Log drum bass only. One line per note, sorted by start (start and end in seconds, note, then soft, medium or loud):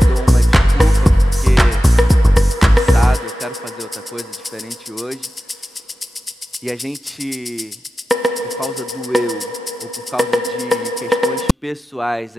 0.00 0.12 G#1 medium
0.28 0.51 A#1 loud
0.54 0.77 F#1 loud
0.80 1.03 G#1 loud
1.06 1.42 F#1 loud
1.47 1.80 F#1 loud
1.84 2.08 A#1 medium
2.25 2.35 F#1 medium
2.37 2.49 F#1 loud
2.62 2.75 G#1 loud
2.89 3.01 A#1 medium
3.03 3.13 G#1 medium